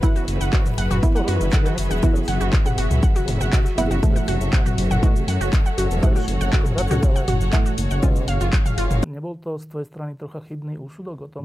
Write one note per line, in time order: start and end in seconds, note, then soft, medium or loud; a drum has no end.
0.00 1.00 E3 medium
0.00 7.99 F#3 medium
0.00 1.00 B3 medium
0.00 1.00 E4 loud
0.00 9.04 F#4 medium
0.00 3.99 G#4 medium
0.00 3.99 B4 medium
0.00 5.99 E5 medium
0.00 0.13 F#5 medium
0.00 kick loud
0.00 shaker medium
0.16 0.22 F#4 medium
0.16 shaker soft
0.28 0.38 F#1 medium
0.28 open hi-hat loud
0.28 shaker soft
0.41 0.50 F#1 medium
0.41 0.51 F#5 medium
0.41 shaker soft
0.53 0.60 F#4 medium
0.53 kick loud
0.53 clap loud
0.53 shaker soft
0.66 mid tom medium
0.66 shaker soft
0.78 0.88 F#1 medium
0.78 0.88 F#5 medium
0.78 open hi-hat loud
0.78 shaker soft
0.91 1.00 F#1 medium
0.91 0.97 F#4 medium
0.91 mid tom medium
0.91 shaker soft
1.03 2.00 E3 medium
1.03 2.00 B3 medium
1.03 2.00 E4 medium
1.03 kick loud
1.03 shaker medium
1.16 1.26 F#5 medium
1.16 shaker soft
1.28 1.38 F#2 loud
1.28 1.35 F#4 medium
1.28 open hi-hat loud
1.28 shaker soft
1.41 1.50 F#1 medium
1.41 shaker soft
1.53 1.63 F#5 medium
1.53 kick loud
1.53 clap loud
1.53 shaker medium
1.66 1.72 F#4 medium
1.66 shaker soft
1.78 1.88 F#1 loud
1.78 open hi-hat loud
1.78 shaker medium
1.91 2.00 E1 medium
1.91 2.01 F#5 medium
1.91 shaker soft
2.03 3.50 E3 medium
2.03 3.50 B3 medium
2.03 3.50 E4 medium
2.03 2.10 F#4 medium
2.03 kick loud
2.03 shaker medium
2.16 shaker soft
2.28 2.38 F#1 medium
2.28 2.38 F#5 medium
2.28 open hi-hat loud
2.28 shaker soft
2.41 2.50 F#1 medium
2.41 2.47 F#4 medium
2.41 shaker soft
2.53 kick loud
2.53 clap loud
2.53 shaker soft
2.66 2.76 F#5 medium
2.66 mid tom medium
2.66 shaker soft
2.78 2.88 F#1 loud
2.78 2.85 F#4 medium
2.78 open hi-hat loud
2.78 shaker soft
2.91 3.00 C#2 medium
2.91 mid tom medium
2.91 shaker soft
3.03 3.13 F#5 medium
3.03 kick loud
3.03 shaker medium
3.16 3.22 F#4 medium
3.16 shaker soft
3.28 3.38 F#1 medium
3.28 mid tom loud
3.28 open hi-hat loud
3.28 shaker soft
3.41 3.50 F#1 medium
3.41 3.51 F#5 medium
3.41 shaker soft
3.53 3.60 F#4 medium
3.53 kick loud
3.53 clap loud
3.53 shaker medium
3.66 shaker soft
3.78 3.88 F#1 loud
3.78 4.00 E3 medium
3.78 4.00 B3 medium
3.78 4.00 E4 medium
3.78 3.88 F#5 medium
3.78 open hi-hat loud
3.78 shaker soft
3.91 4.00 F#1 medium
3.91 3.97 F#4 medium
3.91 shaker soft
4.03 5.00 A2 medium
4.03 5.00 E3 medium
4.03 5.00 A3 loud
4.03 7.99 A4 medium
4.03 9.04 C#5 medium
4.03 kick loud
4.03 shaker medium
4.16 4.26 F#5 medium
4.16 shaker soft
4.28 4.38 F#1 medium
4.28 4.35 F#4 medium
4.28 open hi-hat loud
4.28 shaker soft
4.41 4.50 F#1 medium
4.41 shaker soft
4.53 4.63 F#5 medium
4.53 kick loud
4.53 clap loud
4.53 shaker soft
4.66 4.72 F#4 medium
4.66 mid tom loud
4.66 shaker soft
4.78 4.88 F#1 medium
4.78 open hi-hat loud
4.78 shaker soft
4.91 5.00 F#1 medium
4.91 5.01 F#5 medium
4.91 mid tom loud
4.91 shaker soft
5.03 6.00 A2 medium
5.03 6.00 E3 medium
5.03 6.00 A3 medium
5.03 5.10 F#4 medium
5.03 kick loud
5.03 shaker medium
5.16 shaker soft
5.28 5.38 F#2 loud
5.28 5.38 F#5 medium
5.28 open hi-hat loud
5.28 shaker soft
5.41 5.50 F#1 medium
5.41 5.47 F#4 medium
5.41 shaker soft
5.53 kick loud
5.53 clap loud
5.53 shaker medium
5.66 5.76 F#5 medium
5.66 shaker soft
5.78 5.88 F#1 loud
5.78 5.85 F#4 medium
5.78 open hi-hat loud
5.78 shaker medium
5.91 6.00 E1 medium
5.91 shaker soft
6.03 7.50 A2 medium
6.03 7.50 E3 medium
6.03 7.50 A3 loud
6.03 8.01 F#5 medium
6.03 6.13 F#5 medium
6.03 kick loud
6.03 shaker medium
6.16 6.22 F#4 medium
6.16 shaker soft
6.28 6.38 F#1 loud
6.28 open hi-hat loud
6.28 shaker soft
6.41 6.50 F#1 medium
6.41 6.51 F#5 medium
6.41 shaker soft
6.53 6.60 F#4 medium
6.53 kick loud
6.53 clap loud
6.53 shaker soft
6.66 mid tom loud
6.66 shaker soft
6.78 6.88 F#1 medium
6.78 6.88 F#5 medium
6.78 open hi-hat loud
6.78 shaker soft
6.91 7.00 C#2 medium
6.91 6.97 F#4 medium
6.91 mid tom loud
6.91 shaker soft
7.03 kick loud
7.03 shaker medium
7.16 7.26 F#5 medium
7.16 shaker soft
7.28 7.38 F#1 medium
7.28 7.35 F#4 medium
7.28 mid tom loud
7.28 open hi-hat loud
7.28 shaker soft
7.41 7.50 F#1 medium
7.41 shaker soft
7.53 8.00 A2 loud
7.53 8.00 E3 medium
7.53 8.00 A3 loud
7.53 7.63 F#5 medium
7.53 kick loud
7.53 clap loud
7.53 shaker medium
7.66 7.72 F#4 medium
7.66 shaker soft
7.78 7.88 F#1 loud
7.78 open hi-hat loud
7.78 shaker medium
7.91 8.00 F#1 medium
7.91 8.01 F#5 medium
7.91 shaker soft
8.03 9.00 C#3 medium
8.03 9.04 F#3 medium
8.03 9.00 G#3 medium
8.03 9.00 C#4 loud
8.03 8.10 F4 medium
8.03 9.04 G#4 medium
8.03 9.04 F5 medium
8.03 kick loud
8.03 shaker medium
8.16 shaker soft
8.28 8.38 F#1 medium
8.28 8.38 F5 medium
8.28 open hi-hat loud
8.28 shaker soft
8.41 8.50 F#1 medium
8.41 8.47 F4 medium
8.41 shaker soft
8.53 kick loud
8.53 clap loud
8.53 shaker soft
8.66 8.76 F5 medium
8.66 mid tom medium
8.66 shaker soft
8.78 8.88 F#1 loud
8.78 8.85 F4 medium
8.78 open hi-hat loud
8.78 shaker soft
8.91 9.00 F#1 medium
8.91 mid tom loud
8.91 shaker soft